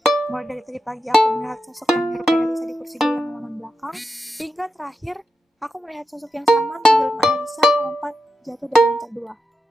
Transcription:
X:1
M:4/4
L:1/8
Q:1/4=80
K:none
V:1 name="Shamisen"
d3 A2 F E2 | D6 z2 | z _B A d d3 B |]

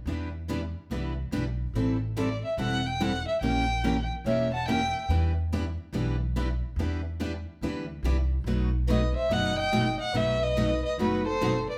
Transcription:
X:1
M:4/4
L:1/8
Q:"Swing" 1/4=143
K:Em
V:1 name="Violin"
z8 | z2 d e f g f e | g3 z e a g2 | z8 |
z8 | z2 ^d e f g2 f | e ^d2 d B c2 =d |]
V:2 name="Soprano saxophone"
z8 | z8 | z4 ^c f e2 | z8 |
z8 | z2 B c ^d d2 d | B B2 B F A2 B |]
V:3 name="Steel-string acoustic guitar"
[E,G,DEB] z [E,G,DEB] z [E,G,DEB] z [E,G,DEB] z | [E,G,CEA] z [E,G,CEA] z [E,G,CEA] z [E,G,CEA] z | [E,^A,^CG^A] z [E,A,CGA] z [E,A,CGA] z [E,A,CGA] z | [E,G,DEB] z [E,G,DEB] z [E,G,DEB] z [E,G,DEB] z |
[E,G,DEB] z [E,G,DEB] z [E,G,DEB] z [E,G,DEB] z | [B,,F,A,^DFB] z [B,,F,A,DFB] z [B,,F,A,DFB] z [B,,F,A,DFB] z | [B,,F,A,^DFB] z [B,,F,A,DFB] z [B,,F,A,DFB] z [B,,F,A,DFB] z |]
V:4 name="Steel-string acoustic guitar"
[E,B,DG] z [E,B,DG] z [E,B,DG] z [E,B,DG] z | [E,G,CEA] z [E,G,CEA] z [E,G,CEA] z [E,G,CEA] z | [E,^A,^CG^A] z [E,A,CGA] z [E,A,CGA] z [E,A,CGA] z | [E,B,DG] z [E,B,DG] z [E,B,DG] z [E,B,DG] z |
[E,B,DG] z [E,B,DG] z [E,B,DG] z [E,B,DG] z | [B,,F,A,^DF] z [B,,F,A,DF] z [B,,F,A,DF] z [B,,F,A,DF] z | [B,,F,A,^DF] z [B,,F,A,DF] z [B,,F,A,DF] z [B,,F,A,DF] z |]
V:5 name="Upright bass" clef=bass
E,,4 C,,2 B,,,2 | A,,,4 E,,,4 | ^A,,,4 E,,,4 | E,,4 B,,,4 |
E,,4 D,,2 C,,2 | B,,,4 F,,,4 | B,,,4 F,,,4 |]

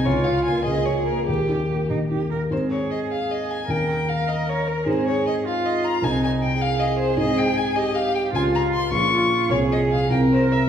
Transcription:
X:1
M:6/8
L:1/8
Q:3/8=102
K:Ab
V:1 name="Violin"
d f a e d B | G3 z3 | c d e f e a | g g f e d B |
c d e f e b | a a g f e c | e g a e f g | a b c' d'3 |
d e f g c =e |]
V:2 name="Cello"
F3 A3 | G3 E G B | A6 | B6 |
A3 F3 | E3 A3- | A3 G3 | F3 F3 |
A3 B3 |]
V:3 name="Grand piano"
D,, F B, D,, F B, | E,, E B, E,, E B, | [A,,CEA]6 | [E,,DEB]6 |
[A,,CEA]6 | [C,,CEA]6 | [A,,CEA]6 | [D,,DFA]3 [B,,,DFA]3 |
[C,,CFA]3 [C,,C=EB]3 |]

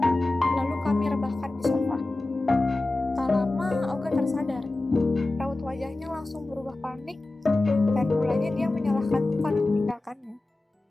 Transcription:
X:1
M:3/4
L:1/16
Q:1/4=73
K:Ab
V:1 name="Felt piano"
b2 c'6 c4 | f4 e2 c2 c4 | B8 z4 | e d c B c4 B2 A2 |]
V:2 name="Felt piano" clef=bass
F,,4 A,4 [CE]4 | C,,4 G,4 [CE]4 | [E,,E,G,E]12 | (3A,,2 A,2 E,2 (3A,2 B,2 A,2 (3E,2 E2 A,2 |]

